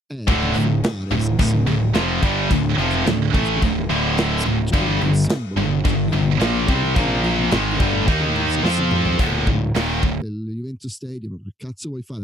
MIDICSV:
0, 0, Header, 1, 4, 480
1, 0, Start_track
1, 0, Tempo, 556586
1, 244, Time_signature, 4, 2, 24, 8
1, 8812, End_track
2, 0, Start_track
2, 0, Title_t, "Distorted electric guitar"
2, 0, Program_c, 0, 30
2, 236, Note_on_c, 0, 38, 88
2, 240, Note_on_c, 0, 45, 96
2, 245, Note_on_c, 0, 50, 100
2, 473, Note_off_c, 0, 38, 0
2, 474, Note_off_c, 0, 45, 0
2, 477, Note_off_c, 0, 50, 0
2, 483, Note_on_c, 0, 38, 59
2, 484, Note_on_c, 0, 45, 68
2, 675, Note_off_c, 0, 38, 0
2, 675, Note_off_c, 0, 45, 0
2, 957, Note_on_c, 0, 38, 58
2, 959, Note_on_c, 0, 45, 69
2, 1152, Note_off_c, 0, 38, 0
2, 1153, Note_off_c, 0, 45, 0
2, 1201, Note_on_c, 0, 38, 61
2, 1207, Note_on_c, 0, 45, 75
2, 1394, Note_off_c, 0, 38, 0
2, 1397, Note_off_c, 0, 45, 0
2, 1438, Note_on_c, 0, 38, 61
2, 1441, Note_on_c, 0, 45, 75
2, 1632, Note_off_c, 0, 38, 0
2, 1634, Note_off_c, 0, 45, 0
2, 1675, Note_on_c, 0, 41, 86
2, 1681, Note_on_c, 0, 48, 89
2, 1681, Note_on_c, 0, 53, 92
2, 1912, Note_off_c, 0, 41, 0
2, 1914, Note_off_c, 0, 53, 0
2, 1915, Note_off_c, 0, 48, 0
2, 1924, Note_on_c, 0, 43, 91
2, 1928, Note_on_c, 0, 50, 103
2, 1932, Note_on_c, 0, 55, 107
2, 2156, Note_off_c, 0, 43, 0
2, 2158, Note_off_c, 0, 50, 0
2, 2160, Note_off_c, 0, 55, 0
2, 2164, Note_on_c, 0, 38, 61
2, 2167, Note_on_c, 0, 45, 73
2, 2355, Note_off_c, 0, 38, 0
2, 2357, Note_off_c, 0, 45, 0
2, 2401, Note_on_c, 0, 41, 86
2, 2403, Note_on_c, 0, 48, 95
2, 2407, Note_on_c, 0, 53, 98
2, 2634, Note_off_c, 0, 41, 0
2, 2635, Note_off_c, 0, 48, 0
2, 2637, Note_off_c, 0, 53, 0
2, 2639, Note_on_c, 0, 38, 68
2, 2641, Note_on_c, 0, 45, 73
2, 2832, Note_off_c, 0, 38, 0
2, 2833, Note_off_c, 0, 45, 0
2, 2881, Note_on_c, 0, 45, 86
2, 2883, Note_on_c, 0, 52, 93
2, 2886, Note_on_c, 0, 57, 109
2, 3114, Note_off_c, 0, 45, 0
2, 3115, Note_off_c, 0, 52, 0
2, 3117, Note_off_c, 0, 57, 0
2, 3125, Note_on_c, 0, 38, 64
2, 3127, Note_on_c, 0, 45, 69
2, 3315, Note_off_c, 0, 38, 0
2, 3316, Note_off_c, 0, 45, 0
2, 3362, Note_on_c, 0, 38, 82
2, 3366, Note_on_c, 0, 45, 92
2, 3366, Note_on_c, 0, 50, 104
2, 3834, Note_off_c, 0, 38, 0
2, 3837, Note_off_c, 0, 45, 0
2, 3837, Note_off_c, 0, 50, 0
2, 3849, Note_on_c, 0, 38, 62
2, 3850, Note_on_c, 0, 45, 81
2, 4038, Note_off_c, 0, 38, 0
2, 4038, Note_off_c, 0, 45, 0
2, 4079, Note_on_c, 0, 43, 92
2, 4086, Note_on_c, 0, 50, 109
2, 4088, Note_on_c, 0, 55, 104
2, 4313, Note_off_c, 0, 43, 0
2, 4313, Note_off_c, 0, 50, 0
2, 4318, Note_off_c, 0, 55, 0
2, 4322, Note_on_c, 0, 43, 61
2, 4323, Note_on_c, 0, 50, 67
2, 4514, Note_off_c, 0, 43, 0
2, 4515, Note_off_c, 0, 50, 0
2, 4802, Note_on_c, 0, 43, 70
2, 4802, Note_on_c, 0, 50, 73
2, 4994, Note_off_c, 0, 43, 0
2, 4994, Note_off_c, 0, 50, 0
2, 5046, Note_on_c, 0, 43, 63
2, 5052, Note_on_c, 0, 50, 72
2, 5236, Note_off_c, 0, 43, 0
2, 5239, Note_off_c, 0, 50, 0
2, 5282, Note_on_c, 0, 43, 66
2, 5286, Note_on_c, 0, 50, 70
2, 5474, Note_off_c, 0, 43, 0
2, 5476, Note_off_c, 0, 50, 0
2, 5514, Note_on_c, 0, 46, 95
2, 5514, Note_on_c, 0, 53, 102
2, 5518, Note_on_c, 0, 58, 94
2, 5751, Note_off_c, 0, 46, 0
2, 5751, Note_off_c, 0, 53, 0
2, 5753, Note_off_c, 0, 58, 0
2, 5757, Note_on_c, 0, 48, 91
2, 5759, Note_on_c, 0, 55, 97
2, 5764, Note_on_c, 0, 60, 101
2, 5987, Note_off_c, 0, 48, 0
2, 5990, Note_on_c, 0, 46, 99
2, 5993, Note_off_c, 0, 55, 0
2, 5996, Note_off_c, 0, 60, 0
2, 5996, Note_on_c, 0, 53, 100
2, 6001, Note_on_c, 0, 58, 107
2, 6470, Note_off_c, 0, 46, 0
2, 6473, Note_off_c, 0, 53, 0
2, 6475, Note_off_c, 0, 58, 0
2, 6480, Note_on_c, 0, 44, 84
2, 6484, Note_on_c, 0, 51, 93
2, 6487, Note_on_c, 0, 56, 103
2, 6715, Note_off_c, 0, 44, 0
2, 6717, Note_off_c, 0, 51, 0
2, 6718, Note_off_c, 0, 56, 0
2, 6727, Note_on_c, 0, 43, 88
2, 6730, Note_on_c, 0, 50, 91
2, 6733, Note_on_c, 0, 55, 100
2, 6958, Note_off_c, 0, 43, 0
2, 6960, Note_off_c, 0, 50, 0
2, 6961, Note_off_c, 0, 55, 0
2, 6965, Note_on_c, 0, 58, 97
2, 6967, Note_on_c, 0, 51, 88
2, 6972, Note_on_c, 0, 63, 98
2, 7438, Note_off_c, 0, 58, 0
2, 7439, Note_off_c, 0, 51, 0
2, 7441, Note_off_c, 0, 63, 0
2, 7450, Note_on_c, 0, 53, 96
2, 7455, Note_on_c, 0, 60, 97
2, 7459, Note_on_c, 0, 65, 105
2, 7921, Note_off_c, 0, 53, 0
2, 7924, Note_off_c, 0, 60, 0
2, 7925, Note_off_c, 0, 65, 0
2, 7935, Note_on_c, 0, 38, 89
2, 7938, Note_on_c, 0, 45, 92
2, 7942, Note_on_c, 0, 50, 91
2, 8163, Note_off_c, 0, 38, 0
2, 8165, Note_off_c, 0, 45, 0
2, 8167, Note_off_c, 0, 50, 0
2, 8175, Note_on_c, 0, 38, 59
2, 8184, Note_on_c, 0, 45, 63
2, 8363, Note_off_c, 0, 38, 0
2, 8367, Note_off_c, 0, 45, 0
2, 8413, Note_on_c, 0, 39, 89
2, 8417, Note_on_c, 0, 46, 100
2, 8418, Note_on_c, 0, 51, 97
2, 8643, Note_off_c, 0, 39, 0
2, 8645, Note_off_c, 0, 46, 0
2, 8645, Note_off_c, 0, 51, 0
2, 8657, Note_on_c, 0, 38, 60
2, 8660, Note_on_c, 0, 45, 69
2, 8812, Note_off_c, 0, 38, 0
2, 8812, Note_off_c, 0, 45, 0
2, 8812, End_track
3, 0, Start_track
3, 0, Title_t, "Picked electric bass"
3, 0, Program_c, 1, 34
3, 241, Note_on_c, 1, 26, 92
3, 465, Note_off_c, 1, 26, 0
3, 482, Note_on_c, 1, 26, 74
3, 706, Note_off_c, 1, 26, 0
3, 961, Note_on_c, 1, 26, 82
3, 1185, Note_off_c, 1, 26, 0
3, 1200, Note_on_c, 1, 26, 78
3, 1425, Note_off_c, 1, 26, 0
3, 1449, Note_on_c, 1, 26, 79
3, 1669, Note_off_c, 1, 26, 0
3, 1677, Note_on_c, 1, 29, 100
3, 1903, Note_off_c, 1, 29, 0
3, 1919, Note_on_c, 1, 31, 92
3, 2144, Note_off_c, 1, 31, 0
3, 2161, Note_on_c, 1, 26, 88
3, 2385, Note_off_c, 1, 26, 0
3, 2395, Note_on_c, 1, 29, 91
3, 2622, Note_off_c, 1, 29, 0
3, 2643, Note_on_c, 1, 26, 86
3, 2865, Note_off_c, 1, 26, 0
3, 2882, Note_on_c, 1, 33, 103
3, 3105, Note_off_c, 1, 33, 0
3, 3123, Note_on_c, 1, 26, 82
3, 3346, Note_off_c, 1, 26, 0
3, 3363, Note_on_c, 1, 26, 91
3, 3809, Note_off_c, 1, 26, 0
3, 3848, Note_on_c, 1, 26, 88
3, 4068, Note_off_c, 1, 26, 0
3, 4083, Note_on_c, 1, 31, 100
3, 4305, Note_off_c, 1, 31, 0
3, 4321, Note_on_c, 1, 31, 85
3, 4545, Note_off_c, 1, 31, 0
3, 4799, Note_on_c, 1, 31, 84
3, 5024, Note_off_c, 1, 31, 0
3, 5046, Note_on_c, 1, 31, 83
3, 5267, Note_off_c, 1, 31, 0
3, 5285, Note_on_c, 1, 31, 85
3, 5507, Note_off_c, 1, 31, 0
3, 5523, Note_on_c, 1, 34, 96
3, 5746, Note_off_c, 1, 34, 0
3, 5765, Note_on_c, 1, 36, 98
3, 5987, Note_off_c, 1, 36, 0
3, 6004, Note_on_c, 1, 34, 95
3, 6450, Note_off_c, 1, 34, 0
3, 6486, Note_on_c, 1, 32, 93
3, 6708, Note_off_c, 1, 32, 0
3, 6727, Note_on_c, 1, 31, 99
3, 6949, Note_off_c, 1, 31, 0
3, 6966, Note_on_c, 1, 39, 94
3, 7412, Note_off_c, 1, 39, 0
3, 7449, Note_on_c, 1, 41, 91
3, 7894, Note_off_c, 1, 41, 0
3, 7924, Note_on_c, 1, 26, 90
3, 8148, Note_off_c, 1, 26, 0
3, 8169, Note_on_c, 1, 26, 77
3, 8391, Note_off_c, 1, 26, 0
3, 8409, Note_on_c, 1, 27, 91
3, 8631, Note_off_c, 1, 27, 0
3, 8648, Note_on_c, 1, 26, 78
3, 8812, Note_off_c, 1, 26, 0
3, 8812, End_track
4, 0, Start_track
4, 0, Title_t, "Drums"
4, 240, Note_on_c, 9, 49, 76
4, 241, Note_on_c, 9, 36, 97
4, 326, Note_off_c, 9, 49, 0
4, 327, Note_off_c, 9, 36, 0
4, 479, Note_on_c, 9, 49, 60
4, 565, Note_off_c, 9, 49, 0
4, 721, Note_on_c, 9, 49, 86
4, 730, Note_on_c, 9, 38, 117
4, 807, Note_off_c, 9, 49, 0
4, 816, Note_off_c, 9, 38, 0
4, 961, Note_on_c, 9, 49, 66
4, 1047, Note_off_c, 9, 49, 0
4, 1200, Note_on_c, 9, 49, 89
4, 1201, Note_on_c, 9, 36, 87
4, 1286, Note_off_c, 9, 49, 0
4, 1287, Note_off_c, 9, 36, 0
4, 1439, Note_on_c, 9, 49, 69
4, 1526, Note_off_c, 9, 49, 0
4, 1677, Note_on_c, 9, 49, 80
4, 1687, Note_on_c, 9, 38, 110
4, 1763, Note_off_c, 9, 49, 0
4, 1773, Note_off_c, 9, 38, 0
4, 1921, Note_on_c, 9, 36, 106
4, 1923, Note_on_c, 9, 49, 64
4, 2007, Note_off_c, 9, 36, 0
4, 2009, Note_off_c, 9, 49, 0
4, 2162, Note_on_c, 9, 36, 88
4, 2163, Note_on_c, 9, 49, 81
4, 2248, Note_off_c, 9, 36, 0
4, 2249, Note_off_c, 9, 49, 0
4, 2403, Note_on_c, 9, 49, 56
4, 2489, Note_off_c, 9, 49, 0
4, 2642, Note_on_c, 9, 49, 81
4, 2652, Note_on_c, 9, 38, 117
4, 2728, Note_off_c, 9, 49, 0
4, 2738, Note_off_c, 9, 38, 0
4, 2884, Note_on_c, 9, 36, 103
4, 2886, Note_on_c, 9, 49, 57
4, 2970, Note_off_c, 9, 36, 0
4, 2973, Note_off_c, 9, 49, 0
4, 3124, Note_on_c, 9, 36, 89
4, 3125, Note_on_c, 9, 49, 76
4, 3210, Note_off_c, 9, 36, 0
4, 3211, Note_off_c, 9, 49, 0
4, 3366, Note_on_c, 9, 49, 62
4, 3452, Note_off_c, 9, 49, 0
4, 3602, Note_on_c, 9, 49, 78
4, 3611, Note_on_c, 9, 38, 106
4, 3688, Note_off_c, 9, 49, 0
4, 3698, Note_off_c, 9, 38, 0
4, 3843, Note_on_c, 9, 49, 53
4, 3929, Note_off_c, 9, 49, 0
4, 4084, Note_on_c, 9, 36, 102
4, 4086, Note_on_c, 9, 49, 78
4, 4170, Note_off_c, 9, 36, 0
4, 4172, Note_off_c, 9, 49, 0
4, 4323, Note_on_c, 9, 49, 59
4, 4409, Note_off_c, 9, 49, 0
4, 4565, Note_on_c, 9, 49, 83
4, 4574, Note_on_c, 9, 38, 125
4, 4651, Note_off_c, 9, 49, 0
4, 4660, Note_off_c, 9, 38, 0
4, 4806, Note_on_c, 9, 49, 61
4, 4892, Note_off_c, 9, 49, 0
4, 5045, Note_on_c, 9, 36, 94
4, 5045, Note_on_c, 9, 49, 79
4, 5131, Note_off_c, 9, 36, 0
4, 5131, Note_off_c, 9, 49, 0
4, 5284, Note_on_c, 9, 49, 61
4, 5370, Note_off_c, 9, 49, 0
4, 5524, Note_on_c, 9, 49, 80
4, 5533, Note_on_c, 9, 38, 105
4, 5610, Note_off_c, 9, 49, 0
4, 5619, Note_off_c, 9, 38, 0
4, 5765, Note_on_c, 9, 36, 105
4, 5766, Note_on_c, 9, 49, 60
4, 5851, Note_off_c, 9, 36, 0
4, 5853, Note_off_c, 9, 49, 0
4, 6000, Note_on_c, 9, 49, 83
4, 6004, Note_on_c, 9, 36, 106
4, 6087, Note_off_c, 9, 49, 0
4, 6091, Note_off_c, 9, 36, 0
4, 6243, Note_on_c, 9, 49, 65
4, 6329, Note_off_c, 9, 49, 0
4, 6480, Note_on_c, 9, 49, 86
4, 6489, Note_on_c, 9, 38, 124
4, 6566, Note_off_c, 9, 49, 0
4, 6575, Note_off_c, 9, 38, 0
4, 6727, Note_on_c, 9, 36, 108
4, 6727, Note_on_c, 9, 49, 61
4, 6813, Note_off_c, 9, 36, 0
4, 6813, Note_off_c, 9, 49, 0
4, 6966, Note_on_c, 9, 49, 73
4, 6967, Note_on_c, 9, 36, 102
4, 7052, Note_off_c, 9, 49, 0
4, 7053, Note_off_c, 9, 36, 0
4, 7207, Note_on_c, 9, 49, 61
4, 7293, Note_off_c, 9, 49, 0
4, 7461, Note_on_c, 9, 38, 62
4, 7547, Note_off_c, 9, 38, 0
4, 7572, Note_on_c, 9, 48, 66
4, 7659, Note_off_c, 9, 48, 0
4, 7686, Note_on_c, 9, 45, 90
4, 7772, Note_off_c, 9, 45, 0
4, 7809, Note_on_c, 9, 43, 84
4, 7895, Note_off_c, 9, 43, 0
4, 7928, Note_on_c, 9, 36, 94
4, 7929, Note_on_c, 9, 46, 57
4, 8014, Note_off_c, 9, 36, 0
4, 8015, Note_off_c, 9, 46, 0
4, 8168, Note_on_c, 9, 36, 87
4, 8254, Note_off_c, 9, 36, 0
4, 8410, Note_on_c, 9, 46, 62
4, 8420, Note_on_c, 9, 38, 116
4, 8496, Note_off_c, 9, 46, 0
4, 8506, Note_off_c, 9, 38, 0
4, 8650, Note_on_c, 9, 36, 94
4, 8736, Note_off_c, 9, 36, 0
4, 8812, End_track
0, 0, End_of_file